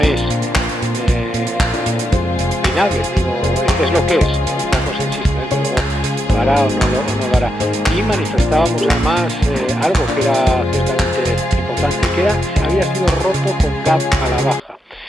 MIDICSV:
0, 0, Header, 1, 5, 480
1, 0, Start_track
1, 0, Key_signature, -4, "minor"
1, 0, Tempo, 521739
1, 34, Time_signature, 4, 2, 24, 8
1, 13429, End_track
2, 0, Start_track
2, 0, Title_t, "Grand piano"
2, 0, Program_c, 0, 0
2, 34, Note_on_c, 0, 65, 68
2, 35, Note_on_c, 0, 46, 72
2, 35, Note_on_c, 0, 58, 68
2, 35, Note_on_c, 0, 62, 68
2, 35, Note_on_c, 0, 74, 78
2, 1205, Note_off_c, 0, 46, 0
2, 1205, Note_off_c, 0, 58, 0
2, 1205, Note_off_c, 0, 65, 0
2, 1206, Note_off_c, 0, 62, 0
2, 1206, Note_off_c, 0, 74, 0
2, 1593, Note_on_c, 0, 46, 69
2, 1593, Note_on_c, 0, 62, 65
2, 1594, Note_on_c, 0, 58, 66
2, 1594, Note_on_c, 0, 65, 61
2, 1594, Note_on_c, 0, 74, 75
2, 1925, Note_off_c, 0, 46, 0
2, 1925, Note_off_c, 0, 58, 0
2, 1925, Note_off_c, 0, 62, 0
2, 1925, Note_off_c, 0, 65, 0
2, 1925, Note_off_c, 0, 74, 0
2, 1953, Note_on_c, 0, 56, 93
2, 1953, Note_on_c, 0, 72, 98
2, 1954, Note_on_c, 0, 60, 87
2, 1954, Note_on_c, 0, 65, 82
2, 3125, Note_off_c, 0, 56, 0
2, 3125, Note_off_c, 0, 60, 0
2, 3125, Note_off_c, 0, 65, 0
2, 3125, Note_off_c, 0, 72, 0
2, 3155, Note_on_c, 0, 56, 79
2, 3155, Note_on_c, 0, 72, 89
2, 3156, Note_on_c, 0, 60, 69
2, 3156, Note_on_c, 0, 65, 72
2, 3846, Note_off_c, 0, 56, 0
2, 3846, Note_off_c, 0, 60, 0
2, 3846, Note_off_c, 0, 65, 0
2, 3846, Note_off_c, 0, 72, 0
2, 3876, Note_on_c, 0, 49, 76
2, 3876, Note_on_c, 0, 56, 67
2, 3876, Note_on_c, 0, 61, 68
2, 3876, Note_on_c, 0, 65, 67
2, 3876, Note_on_c, 0, 75, 78
2, 5046, Note_off_c, 0, 49, 0
2, 5046, Note_off_c, 0, 56, 0
2, 5046, Note_off_c, 0, 61, 0
2, 5046, Note_off_c, 0, 65, 0
2, 5046, Note_off_c, 0, 75, 0
2, 5073, Note_on_c, 0, 73, 84
2, 5074, Note_on_c, 0, 49, 73
2, 5074, Note_on_c, 0, 56, 67
2, 5074, Note_on_c, 0, 61, 66
2, 5074, Note_on_c, 0, 65, 66
2, 5765, Note_off_c, 0, 49, 0
2, 5765, Note_off_c, 0, 56, 0
2, 5765, Note_off_c, 0, 61, 0
2, 5765, Note_off_c, 0, 65, 0
2, 5765, Note_off_c, 0, 73, 0
2, 5793, Note_on_c, 0, 63, 80
2, 5793, Note_on_c, 0, 68, 81
2, 5793, Note_on_c, 0, 72, 99
2, 5794, Note_on_c, 0, 44, 91
2, 5794, Note_on_c, 0, 58, 85
2, 6965, Note_off_c, 0, 44, 0
2, 6965, Note_off_c, 0, 58, 0
2, 6965, Note_off_c, 0, 63, 0
2, 6965, Note_off_c, 0, 68, 0
2, 6965, Note_off_c, 0, 72, 0
2, 6994, Note_on_c, 0, 58, 73
2, 6994, Note_on_c, 0, 63, 72
2, 6994, Note_on_c, 0, 68, 76
2, 6995, Note_on_c, 0, 44, 81
2, 6995, Note_on_c, 0, 72, 87
2, 7685, Note_off_c, 0, 58, 0
2, 7685, Note_off_c, 0, 63, 0
2, 7685, Note_off_c, 0, 68, 0
2, 7686, Note_off_c, 0, 44, 0
2, 7686, Note_off_c, 0, 72, 0
2, 7714, Note_on_c, 0, 58, 68
2, 7715, Note_on_c, 0, 46, 74
2, 7715, Note_on_c, 0, 62, 69
2, 7715, Note_on_c, 0, 65, 68
2, 7715, Note_on_c, 0, 74, 83
2, 8885, Note_off_c, 0, 58, 0
2, 8886, Note_off_c, 0, 46, 0
2, 8886, Note_off_c, 0, 62, 0
2, 8886, Note_off_c, 0, 65, 0
2, 8886, Note_off_c, 0, 74, 0
2, 9275, Note_on_c, 0, 46, 67
2, 9275, Note_on_c, 0, 58, 62
2, 9275, Note_on_c, 0, 62, 63
2, 9275, Note_on_c, 0, 65, 64
2, 9275, Note_on_c, 0, 74, 76
2, 9606, Note_off_c, 0, 46, 0
2, 9606, Note_off_c, 0, 58, 0
2, 9606, Note_off_c, 0, 62, 0
2, 9606, Note_off_c, 0, 65, 0
2, 9606, Note_off_c, 0, 74, 0
2, 9634, Note_on_c, 0, 56, 92
2, 9634, Note_on_c, 0, 60, 79
2, 9634, Note_on_c, 0, 65, 80
2, 9634, Note_on_c, 0, 72, 98
2, 10805, Note_off_c, 0, 56, 0
2, 10805, Note_off_c, 0, 60, 0
2, 10805, Note_off_c, 0, 65, 0
2, 10805, Note_off_c, 0, 72, 0
2, 10836, Note_on_c, 0, 56, 81
2, 10836, Note_on_c, 0, 60, 74
2, 10836, Note_on_c, 0, 65, 71
2, 10836, Note_on_c, 0, 72, 88
2, 11526, Note_off_c, 0, 56, 0
2, 11526, Note_off_c, 0, 60, 0
2, 11526, Note_off_c, 0, 65, 0
2, 11526, Note_off_c, 0, 72, 0
2, 11555, Note_on_c, 0, 56, 69
2, 11556, Note_on_c, 0, 49, 75
2, 11556, Note_on_c, 0, 61, 68
2, 11556, Note_on_c, 0, 65, 70
2, 11556, Note_on_c, 0, 75, 83
2, 12726, Note_off_c, 0, 49, 0
2, 12726, Note_off_c, 0, 56, 0
2, 12726, Note_off_c, 0, 61, 0
2, 12726, Note_off_c, 0, 65, 0
2, 12726, Note_off_c, 0, 75, 0
2, 12755, Note_on_c, 0, 49, 74
2, 12755, Note_on_c, 0, 56, 68
2, 12755, Note_on_c, 0, 61, 65
2, 12755, Note_on_c, 0, 65, 69
2, 12755, Note_on_c, 0, 73, 84
2, 13429, Note_off_c, 0, 49, 0
2, 13429, Note_off_c, 0, 56, 0
2, 13429, Note_off_c, 0, 61, 0
2, 13429, Note_off_c, 0, 65, 0
2, 13429, Note_off_c, 0, 73, 0
2, 13429, End_track
3, 0, Start_track
3, 0, Title_t, "String section"
3, 0, Program_c, 1, 48
3, 0, Note_on_c, 1, 58, 70
3, 0, Note_on_c, 1, 60, 72
3, 33, Note_on_c, 1, 50, 74
3, 33, Note_on_c, 1, 53, 70
3, 34, Note_on_c, 1, 65, 89
3, 1917, Note_off_c, 1, 58, 0
3, 1917, Note_off_c, 1, 60, 0
3, 1935, Note_off_c, 1, 50, 0
3, 1935, Note_off_c, 1, 53, 0
3, 1954, Note_on_c, 1, 53, 72
3, 1955, Note_on_c, 1, 48, 80
3, 1955, Note_on_c, 1, 56, 68
3, 1955, Note_on_c, 1, 68, 84
3, 3855, Note_off_c, 1, 48, 0
3, 3855, Note_off_c, 1, 68, 0
3, 3876, Note_on_c, 1, 68, 87
3, 3877, Note_on_c, 1, 49, 78
3, 5757, Note_off_c, 1, 53, 0
3, 5757, Note_off_c, 1, 65, 0
3, 5776, Note_off_c, 1, 49, 0
3, 5795, Note_on_c, 1, 51, 76
3, 5795, Note_on_c, 1, 58, 72
3, 5796, Note_on_c, 1, 60, 71
3, 7678, Note_off_c, 1, 56, 0
3, 7678, Note_off_c, 1, 68, 0
3, 7696, Note_off_c, 1, 51, 0
3, 7696, Note_off_c, 1, 58, 0
3, 7716, Note_on_c, 1, 58, 72
3, 7717, Note_on_c, 1, 50, 80
3, 7717, Note_on_c, 1, 53, 71
3, 7717, Note_on_c, 1, 65, 82
3, 9598, Note_off_c, 1, 60, 0
3, 9616, Note_off_c, 1, 50, 0
3, 9616, Note_off_c, 1, 58, 0
3, 9635, Note_on_c, 1, 68, 85
3, 9636, Note_on_c, 1, 48, 77
3, 9636, Note_on_c, 1, 56, 68
3, 11535, Note_off_c, 1, 68, 0
3, 11536, Note_off_c, 1, 48, 0
3, 11554, Note_on_c, 1, 49, 79
3, 11555, Note_on_c, 1, 68, 86
3, 13429, Note_off_c, 1, 49, 0
3, 13429, Note_off_c, 1, 53, 0
3, 13429, Note_off_c, 1, 56, 0
3, 13429, Note_off_c, 1, 65, 0
3, 13429, Note_off_c, 1, 68, 0
3, 13429, End_track
4, 0, Start_track
4, 0, Title_t, "Fingered electric bass"
4, 0, Program_c, 2, 33
4, 30, Note_on_c, 2, 34, 100
4, 248, Note_off_c, 2, 34, 0
4, 273, Note_on_c, 2, 46, 90
4, 382, Note_off_c, 2, 46, 0
4, 514, Note_on_c, 2, 34, 84
4, 622, Note_off_c, 2, 34, 0
4, 754, Note_on_c, 2, 46, 77
4, 862, Note_off_c, 2, 46, 0
4, 993, Note_on_c, 2, 34, 95
4, 1102, Note_off_c, 2, 34, 0
4, 1233, Note_on_c, 2, 46, 93
4, 1342, Note_off_c, 2, 46, 0
4, 1470, Note_on_c, 2, 34, 93
4, 1580, Note_off_c, 2, 34, 0
4, 1714, Note_on_c, 2, 46, 84
4, 1822, Note_off_c, 2, 46, 0
4, 1957, Note_on_c, 2, 41, 95
4, 2171, Note_off_c, 2, 41, 0
4, 2193, Note_on_c, 2, 29, 89
4, 2301, Note_off_c, 2, 29, 0
4, 2439, Note_on_c, 2, 41, 78
4, 2544, Note_off_c, 2, 41, 0
4, 2673, Note_on_c, 2, 29, 78
4, 2781, Note_off_c, 2, 29, 0
4, 2914, Note_on_c, 2, 41, 92
4, 3022, Note_off_c, 2, 41, 0
4, 3153, Note_on_c, 2, 29, 100
4, 3261, Note_off_c, 2, 29, 0
4, 3391, Note_on_c, 2, 41, 77
4, 3609, Note_off_c, 2, 41, 0
4, 3633, Note_on_c, 2, 29, 82
4, 3742, Note_off_c, 2, 29, 0
4, 3876, Note_on_c, 2, 37, 97
4, 4091, Note_off_c, 2, 37, 0
4, 4114, Note_on_c, 2, 49, 88
4, 4222, Note_off_c, 2, 49, 0
4, 4352, Note_on_c, 2, 37, 83
4, 4461, Note_off_c, 2, 37, 0
4, 4593, Note_on_c, 2, 49, 77
4, 4702, Note_off_c, 2, 49, 0
4, 4832, Note_on_c, 2, 37, 98
4, 4941, Note_off_c, 2, 37, 0
4, 5074, Note_on_c, 2, 49, 97
4, 5182, Note_off_c, 2, 49, 0
4, 5313, Note_on_c, 2, 37, 80
4, 5529, Note_off_c, 2, 37, 0
4, 5554, Note_on_c, 2, 49, 78
4, 5662, Note_off_c, 2, 49, 0
4, 5793, Note_on_c, 2, 32, 95
4, 6010, Note_off_c, 2, 32, 0
4, 6033, Note_on_c, 2, 44, 88
4, 6142, Note_off_c, 2, 44, 0
4, 6271, Note_on_c, 2, 32, 83
4, 6381, Note_off_c, 2, 32, 0
4, 6513, Note_on_c, 2, 44, 77
4, 6622, Note_off_c, 2, 44, 0
4, 6751, Note_on_c, 2, 32, 97
4, 6861, Note_off_c, 2, 32, 0
4, 6994, Note_on_c, 2, 44, 96
4, 7102, Note_off_c, 2, 44, 0
4, 7239, Note_on_c, 2, 32, 81
4, 7453, Note_off_c, 2, 32, 0
4, 7474, Note_on_c, 2, 44, 82
4, 7582, Note_off_c, 2, 44, 0
4, 7712, Note_on_c, 2, 34, 100
4, 7929, Note_off_c, 2, 34, 0
4, 7954, Note_on_c, 2, 46, 91
4, 8062, Note_off_c, 2, 46, 0
4, 8189, Note_on_c, 2, 34, 79
4, 8300, Note_off_c, 2, 34, 0
4, 8434, Note_on_c, 2, 46, 76
4, 8542, Note_off_c, 2, 46, 0
4, 8670, Note_on_c, 2, 34, 99
4, 8780, Note_off_c, 2, 34, 0
4, 8914, Note_on_c, 2, 46, 99
4, 9022, Note_off_c, 2, 46, 0
4, 9154, Note_on_c, 2, 34, 98
4, 9262, Note_off_c, 2, 34, 0
4, 9395, Note_on_c, 2, 46, 86
4, 9503, Note_off_c, 2, 46, 0
4, 9634, Note_on_c, 2, 41, 94
4, 9850, Note_off_c, 2, 41, 0
4, 9875, Note_on_c, 2, 29, 91
4, 9983, Note_off_c, 2, 29, 0
4, 10114, Note_on_c, 2, 41, 82
4, 10222, Note_off_c, 2, 41, 0
4, 10354, Note_on_c, 2, 29, 78
4, 10462, Note_off_c, 2, 29, 0
4, 10603, Note_on_c, 2, 41, 99
4, 10707, Note_off_c, 2, 41, 0
4, 10833, Note_on_c, 2, 29, 97
4, 10941, Note_off_c, 2, 29, 0
4, 11066, Note_on_c, 2, 41, 76
4, 11286, Note_off_c, 2, 41, 0
4, 11314, Note_on_c, 2, 29, 81
4, 11422, Note_off_c, 2, 29, 0
4, 11559, Note_on_c, 2, 37, 100
4, 11773, Note_off_c, 2, 37, 0
4, 11794, Note_on_c, 2, 49, 92
4, 11902, Note_off_c, 2, 49, 0
4, 12030, Note_on_c, 2, 37, 78
4, 12140, Note_off_c, 2, 37, 0
4, 12274, Note_on_c, 2, 49, 77
4, 12382, Note_off_c, 2, 49, 0
4, 12512, Note_on_c, 2, 37, 96
4, 12621, Note_off_c, 2, 37, 0
4, 12754, Note_on_c, 2, 49, 97
4, 12862, Note_off_c, 2, 49, 0
4, 12998, Note_on_c, 2, 37, 77
4, 13212, Note_off_c, 2, 37, 0
4, 13234, Note_on_c, 2, 49, 84
4, 13342, Note_off_c, 2, 49, 0
4, 13429, End_track
5, 0, Start_track
5, 0, Title_t, "Drums"
5, 31, Note_on_c, 9, 36, 120
5, 31, Note_on_c, 9, 42, 86
5, 123, Note_off_c, 9, 36, 0
5, 123, Note_off_c, 9, 42, 0
5, 157, Note_on_c, 9, 42, 51
5, 249, Note_off_c, 9, 42, 0
5, 279, Note_on_c, 9, 42, 73
5, 371, Note_off_c, 9, 42, 0
5, 389, Note_on_c, 9, 42, 59
5, 481, Note_off_c, 9, 42, 0
5, 509, Note_on_c, 9, 39, 122
5, 515, Note_on_c, 9, 36, 110
5, 519, Note_on_c, 9, 42, 78
5, 601, Note_off_c, 9, 39, 0
5, 607, Note_off_c, 9, 36, 0
5, 611, Note_off_c, 9, 42, 0
5, 635, Note_on_c, 9, 42, 55
5, 727, Note_off_c, 9, 42, 0
5, 758, Note_on_c, 9, 42, 75
5, 850, Note_off_c, 9, 42, 0
5, 871, Note_on_c, 9, 42, 63
5, 963, Note_off_c, 9, 42, 0
5, 994, Note_on_c, 9, 36, 127
5, 996, Note_on_c, 9, 42, 87
5, 1086, Note_off_c, 9, 36, 0
5, 1088, Note_off_c, 9, 42, 0
5, 1233, Note_on_c, 9, 42, 74
5, 1325, Note_off_c, 9, 42, 0
5, 1350, Note_on_c, 9, 42, 58
5, 1442, Note_off_c, 9, 42, 0
5, 1471, Note_on_c, 9, 36, 115
5, 1472, Note_on_c, 9, 42, 77
5, 1476, Note_on_c, 9, 39, 110
5, 1563, Note_off_c, 9, 36, 0
5, 1564, Note_off_c, 9, 42, 0
5, 1568, Note_off_c, 9, 39, 0
5, 1598, Note_on_c, 9, 42, 51
5, 1690, Note_off_c, 9, 42, 0
5, 1712, Note_on_c, 9, 42, 95
5, 1804, Note_off_c, 9, 42, 0
5, 1833, Note_on_c, 9, 42, 69
5, 1925, Note_off_c, 9, 42, 0
5, 1954, Note_on_c, 9, 42, 78
5, 1957, Note_on_c, 9, 36, 114
5, 2046, Note_off_c, 9, 42, 0
5, 2049, Note_off_c, 9, 36, 0
5, 2197, Note_on_c, 9, 42, 81
5, 2289, Note_off_c, 9, 42, 0
5, 2310, Note_on_c, 9, 42, 60
5, 2402, Note_off_c, 9, 42, 0
5, 2437, Note_on_c, 9, 42, 84
5, 2438, Note_on_c, 9, 36, 111
5, 2438, Note_on_c, 9, 39, 115
5, 2529, Note_off_c, 9, 42, 0
5, 2530, Note_off_c, 9, 36, 0
5, 2530, Note_off_c, 9, 39, 0
5, 2547, Note_on_c, 9, 42, 55
5, 2639, Note_off_c, 9, 42, 0
5, 2678, Note_on_c, 9, 42, 89
5, 2770, Note_off_c, 9, 42, 0
5, 2795, Note_on_c, 9, 42, 61
5, 2887, Note_off_c, 9, 42, 0
5, 2914, Note_on_c, 9, 36, 112
5, 2918, Note_on_c, 9, 42, 83
5, 3006, Note_off_c, 9, 36, 0
5, 3010, Note_off_c, 9, 42, 0
5, 3163, Note_on_c, 9, 42, 75
5, 3255, Note_off_c, 9, 42, 0
5, 3275, Note_on_c, 9, 42, 68
5, 3367, Note_off_c, 9, 42, 0
5, 3391, Note_on_c, 9, 36, 119
5, 3392, Note_on_c, 9, 42, 88
5, 3394, Note_on_c, 9, 39, 121
5, 3483, Note_off_c, 9, 36, 0
5, 3484, Note_off_c, 9, 42, 0
5, 3486, Note_off_c, 9, 39, 0
5, 3636, Note_on_c, 9, 42, 91
5, 3728, Note_off_c, 9, 42, 0
5, 3757, Note_on_c, 9, 42, 66
5, 3849, Note_off_c, 9, 42, 0
5, 3873, Note_on_c, 9, 42, 95
5, 3877, Note_on_c, 9, 36, 108
5, 3965, Note_off_c, 9, 42, 0
5, 3969, Note_off_c, 9, 36, 0
5, 3990, Note_on_c, 9, 42, 51
5, 4082, Note_off_c, 9, 42, 0
5, 4111, Note_on_c, 9, 42, 86
5, 4203, Note_off_c, 9, 42, 0
5, 4225, Note_on_c, 9, 42, 70
5, 4317, Note_off_c, 9, 42, 0
5, 4352, Note_on_c, 9, 36, 105
5, 4353, Note_on_c, 9, 39, 99
5, 4366, Note_on_c, 9, 42, 81
5, 4444, Note_off_c, 9, 36, 0
5, 4445, Note_off_c, 9, 39, 0
5, 4458, Note_off_c, 9, 42, 0
5, 4471, Note_on_c, 9, 42, 51
5, 4563, Note_off_c, 9, 42, 0
5, 4602, Note_on_c, 9, 42, 89
5, 4694, Note_off_c, 9, 42, 0
5, 4712, Note_on_c, 9, 42, 62
5, 4804, Note_off_c, 9, 42, 0
5, 4832, Note_on_c, 9, 36, 105
5, 4833, Note_on_c, 9, 42, 74
5, 4924, Note_off_c, 9, 36, 0
5, 4925, Note_off_c, 9, 42, 0
5, 5066, Note_on_c, 9, 42, 78
5, 5158, Note_off_c, 9, 42, 0
5, 5194, Note_on_c, 9, 42, 68
5, 5286, Note_off_c, 9, 42, 0
5, 5312, Note_on_c, 9, 36, 116
5, 5312, Note_on_c, 9, 42, 78
5, 5316, Note_on_c, 9, 39, 101
5, 5404, Note_off_c, 9, 36, 0
5, 5404, Note_off_c, 9, 42, 0
5, 5408, Note_off_c, 9, 39, 0
5, 5427, Note_on_c, 9, 42, 54
5, 5519, Note_off_c, 9, 42, 0
5, 5556, Note_on_c, 9, 42, 97
5, 5648, Note_off_c, 9, 42, 0
5, 5679, Note_on_c, 9, 42, 66
5, 5771, Note_off_c, 9, 42, 0
5, 5793, Note_on_c, 9, 36, 119
5, 5795, Note_on_c, 9, 42, 87
5, 5885, Note_off_c, 9, 36, 0
5, 5887, Note_off_c, 9, 42, 0
5, 6039, Note_on_c, 9, 42, 80
5, 6131, Note_off_c, 9, 42, 0
5, 6158, Note_on_c, 9, 42, 60
5, 6250, Note_off_c, 9, 42, 0
5, 6269, Note_on_c, 9, 42, 81
5, 6271, Note_on_c, 9, 36, 102
5, 6273, Note_on_c, 9, 39, 112
5, 6361, Note_off_c, 9, 42, 0
5, 6363, Note_off_c, 9, 36, 0
5, 6365, Note_off_c, 9, 39, 0
5, 6390, Note_on_c, 9, 42, 52
5, 6482, Note_off_c, 9, 42, 0
5, 6511, Note_on_c, 9, 42, 79
5, 6603, Note_off_c, 9, 42, 0
5, 6637, Note_on_c, 9, 42, 72
5, 6729, Note_off_c, 9, 42, 0
5, 6751, Note_on_c, 9, 36, 117
5, 6753, Note_on_c, 9, 42, 81
5, 6843, Note_off_c, 9, 36, 0
5, 6845, Note_off_c, 9, 42, 0
5, 6993, Note_on_c, 9, 42, 87
5, 7085, Note_off_c, 9, 42, 0
5, 7115, Note_on_c, 9, 42, 72
5, 7207, Note_off_c, 9, 42, 0
5, 7231, Note_on_c, 9, 39, 103
5, 7238, Note_on_c, 9, 42, 81
5, 7239, Note_on_c, 9, 36, 97
5, 7323, Note_off_c, 9, 39, 0
5, 7330, Note_off_c, 9, 42, 0
5, 7331, Note_off_c, 9, 36, 0
5, 7473, Note_on_c, 9, 42, 89
5, 7565, Note_off_c, 9, 42, 0
5, 7591, Note_on_c, 9, 42, 60
5, 7683, Note_off_c, 9, 42, 0
5, 7713, Note_on_c, 9, 36, 118
5, 7725, Note_on_c, 9, 42, 94
5, 7805, Note_off_c, 9, 36, 0
5, 7817, Note_off_c, 9, 42, 0
5, 7836, Note_on_c, 9, 42, 51
5, 7928, Note_off_c, 9, 42, 0
5, 7963, Note_on_c, 9, 42, 91
5, 8055, Note_off_c, 9, 42, 0
5, 8076, Note_on_c, 9, 42, 66
5, 8168, Note_off_c, 9, 42, 0
5, 8190, Note_on_c, 9, 36, 104
5, 8195, Note_on_c, 9, 42, 88
5, 8196, Note_on_c, 9, 39, 110
5, 8282, Note_off_c, 9, 36, 0
5, 8287, Note_off_c, 9, 42, 0
5, 8288, Note_off_c, 9, 39, 0
5, 8311, Note_on_c, 9, 42, 59
5, 8312, Note_on_c, 9, 36, 59
5, 8403, Note_off_c, 9, 42, 0
5, 8404, Note_off_c, 9, 36, 0
5, 8432, Note_on_c, 9, 42, 84
5, 8524, Note_off_c, 9, 42, 0
5, 8551, Note_on_c, 9, 42, 64
5, 8643, Note_off_c, 9, 42, 0
5, 8670, Note_on_c, 9, 36, 115
5, 8672, Note_on_c, 9, 42, 97
5, 8762, Note_off_c, 9, 36, 0
5, 8764, Note_off_c, 9, 42, 0
5, 8795, Note_on_c, 9, 42, 53
5, 8887, Note_off_c, 9, 42, 0
5, 8911, Note_on_c, 9, 42, 77
5, 9003, Note_off_c, 9, 42, 0
5, 9038, Note_on_c, 9, 42, 65
5, 9130, Note_off_c, 9, 42, 0
5, 9154, Note_on_c, 9, 36, 110
5, 9157, Note_on_c, 9, 42, 89
5, 9158, Note_on_c, 9, 39, 107
5, 9246, Note_off_c, 9, 36, 0
5, 9249, Note_off_c, 9, 42, 0
5, 9250, Note_off_c, 9, 39, 0
5, 9277, Note_on_c, 9, 39, 34
5, 9277, Note_on_c, 9, 42, 54
5, 9369, Note_off_c, 9, 39, 0
5, 9369, Note_off_c, 9, 42, 0
5, 9396, Note_on_c, 9, 42, 85
5, 9488, Note_off_c, 9, 42, 0
5, 9516, Note_on_c, 9, 42, 69
5, 9608, Note_off_c, 9, 42, 0
5, 9629, Note_on_c, 9, 42, 90
5, 9634, Note_on_c, 9, 36, 116
5, 9721, Note_off_c, 9, 42, 0
5, 9726, Note_off_c, 9, 36, 0
5, 9871, Note_on_c, 9, 42, 82
5, 9963, Note_off_c, 9, 42, 0
5, 9995, Note_on_c, 9, 42, 66
5, 10087, Note_off_c, 9, 42, 0
5, 10110, Note_on_c, 9, 42, 91
5, 10115, Note_on_c, 9, 36, 117
5, 10116, Note_on_c, 9, 39, 113
5, 10202, Note_off_c, 9, 42, 0
5, 10207, Note_off_c, 9, 36, 0
5, 10208, Note_off_c, 9, 39, 0
5, 10238, Note_on_c, 9, 42, 58
5, 10330, Note_off_c, 9, 42, 0
5, 10353, Note_on_c, 9, 42, 90
5, 10445, Note_off_c, 9, 42, 0
5, 10466, Note_on_c, 9, 42, 67
5, 10558, Note_off_c, 9, 42, 0
5, 10587, Note_on_c, 9, 42, 80
5, 10604, Note_on_c, 9, 36, 115
5, 10679, Note_off_c, 9, 42, 0
5, 10696, Note_off_c, 9, 36, 0
5, 10828, Note_on_c, 9, 42, 87
5, 10920, Note_off_c, 9, 42, 0
5, 10956, Note_on_c, 9, 42, 72
5, 11048, Note_off_c, 9, 42, 0
5, 11066, Note_on_c, 9, 36, 122
5, 11073, Note_on_c, 9, 42, 85
5, 11074, Note_on_c, 9, 39, 104
5, 11158, Note_off_c, 9, 36, 0
5, 11165, Note_off_c, 9, 42, 0
5, 11166, Note_off_c, 9, 39, 0
5, 11310, Note_on_c, 9, 42, 86
5, 11402, Note_off_c, 9, 42, 0
5, 11430, Note_on_c, 9, 42, 61
5, 11522, Note_off_c, 9, 42, 0
5, 11556, Note_on_c, 9, 42, 86
5, 11560, Note_on_c, 9, 36, 116
5, 11648, Note_off_c, 9, 42, 0
5, 11652, Note_off_c, 9, 36, 0
5, 11679, Note_on_c, 9, 42, 50
5, 11771, Note_off_c, 9, 42, 0
5, 11794, Note_on_c, 9, 42, 89
5, 11886, Note_off_c, 9, 42, 0
5, 11911, Note_on_c, 9, 42, 64
5, 12003, Note_off_c, 9, 42, 0
5, 12031, Note_on_c, 9, 36, 127
5, 12034, Note_on_c, 9, 42, 88
5, 12036, Note_on_c, 9, 39, 107
5, 12123, Note_off_c, 9, 36, 0
5, 12126, Note_off_c, 9, 42, 0
5, 12128, Note_off_c, 9, 39, 0
5, 12145, Note_on_c, 9, 42, 56
5, 12237, Note_off_c, 9, 42, 0
5, 12275, Note_on_c, 9, 42, 76
5, 12367, Note_off_c, 9, 42, 0
5, 12395, Note_on_c, 9, 42, 67
5, 12487, Note_off_c, 9, 42, 0
5, 12512, Note_on_c, 9, 36, 125
5, 12516, Note_on_c, 9, 42, 94
5, 12604, Note_off_c, 9, 36, 0
5, 12608, Note_off_c, 9, 42, 0
5, 12747, Note_on_c, 9, 42, 80
5, 12839, Note_off_c, 9, 42, 0
5, 12880, Note_on_c, 9, 42, 63
5, 12972, Note_off_c, 9, 42, 0
5, 12993, Note_on_c, 9, 39, 110
5, 12994, Note_on_c, 9, 42, 92
5, 12998, Note_on_c, 9, 36, 127
5, 13085, Note_off_c, 9, 39, 0
5, 13086, Note_off_c, 9, 42, 0
5, 13090, Note_off_c, 9, 36, 0
5, 13114, Note_on_c, 9, 42, 56
5, 13206, Note_off_c, 9, 42, 0
5, 13231, Note_on_c, 9, 42, 94
5, 13323, Note_off_c, 9, 42, 0
5, 13351, Note_on_c, 9, 42, 65
5, 13429, Note_off_c, 9, 42, 0
5, 13429, End_track
0, 0, End_of_file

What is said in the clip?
es eh, eh, opinable, digo, es, lo que es. Eh, otra cosa, insisto, que luego lo hará o no lo, o no lo hará. Y manifestábamos además algo que era ciertamente importante, que era había sido roto con gap a la baja.